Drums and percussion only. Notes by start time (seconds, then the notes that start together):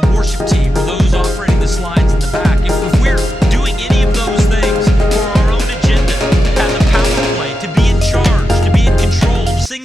0.03 kick, snare, closed hi-hat, ride
0.16 closed hi-hat, ride
0.26 open hi-hat, ride
0.51 kick, snare, closed hi-hat, ride
0.64 closed hi-hat, ride
0.76 open hi-hat, ride
0.88 cross-stick
1.00 kick, snare, closed hi-hat, ride
1.13 snare, closed hi-hat
1.24 snare, open hi-hat, ride
1.37 closed hi-hat
1.48 kick, snare, closed hi-hat, ride
1.61 cross-stick, closed hi-hat
1.72 open hi-hat, ride
1.85 closed hi-hat
1.97 kick, snare, closed hi-hat, ride
2.10 snare, closed hi-hat
2.20 open hi-hat, ride
2.33 snare, closed hi-hat
2.45 kick, snare, closed hi-hat, ride
2.58 closed hi-hat, ride
2.69 open hi-hat, ride
2.82 cross-stick, snare, closed hi-hat
2.93 kick, snare, closed hi-hat, ride
3.06 snare, closed hi-hat
3.17 snare, open hi-hat, ride
3.30 closed hi-hat
3.41 kick, snare, closed hi-hat, ride
3.54 cross-stick, closed hi-hat, ride
3.66 open hi-hat, ride
3.79 snare, closed hi-hat
3.90 kick, snare, closed hi-hat, ride
4.02 closed hi-hat, ride
4.14 snare, open hi-hat, ride
4.27 closed hi-hat
4.39 kick, snare, closed hi-hat, ride
4.51 closed hi-hat, ride
4.62 snare, open hi-hat, ride
4.76 closed hi-hat
4.87 kick, snare, closed hi-hat, ride
4.99 snare, closed hi-hat
5.11 snare, open hi-hat, ride
5.24 closed hi-hat
5.35 kick, snare, closed hi-hat, ride
5.48 closed hi-hat
5.60 snare, open hi-hat, ride
5.72 snare, closed hi-hat
5.84 kick, snare, closed hi-hat, ride
5.97 snare, closed hi-hat
6.08 snare, open hi-hat, ride
6.20 snare, closed hi-hat
6.31 kick, snare, closed hi-hat, ride
6.45 snare, closed hi-hat
6.56 snare, open hi-hat, ride
6.69 snare, closed hi-hat
6.80 kick, snare, closed hi-hat, ride
6.87 snare
6.93 snare, closed hi-hat
6.99 snare
7.04 snare, open hi-hat, ride
7.11 snare
7.17 snare, closed hi-hat
7.23 snare
7.77 kick, closed hi-hat, crash, ride
7.90 closed hi-hat, ride
8.01 open hi-hat, ride
8.14 closed hi-hat
8.25 kick, snare, clap, closed hi-hat, ride
8.38 closed hi-hat, ride
8.50 open hi-hat, ride
8.63 cross-stick, closed hi-hat
8.74 kick, closed hi-hat, ride
8.87 snare, closed hi-hat
8.98 snare, open hi-hat, ride
9.11 closed hi-hat
9.21 kick, snare, clap, closed hi-hat, ride
9.35 cross-stick, closed hi-hat
9.46 open hi-hat, ride
9.59 closed hi-hat